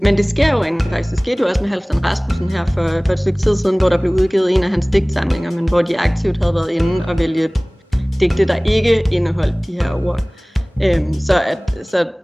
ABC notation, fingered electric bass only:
X:1
M:4/4
L:1/16
Q:1/4=80
K:Ador
V:1 name="Fingered electric bass" clef=bass
A,,,2 G,,, z A,,,2 z4 C,,2 E,,2 F,,,2 | G,,,2 A,,, z B,,,2 z3 C,, D,,2 z4 | A,,,2 G,,, z A,,,2 z4 C,,2 E,,2 F,,,2 | G,,,2 A,,, z B,,,2 z3 C,, D,,2 z4 |]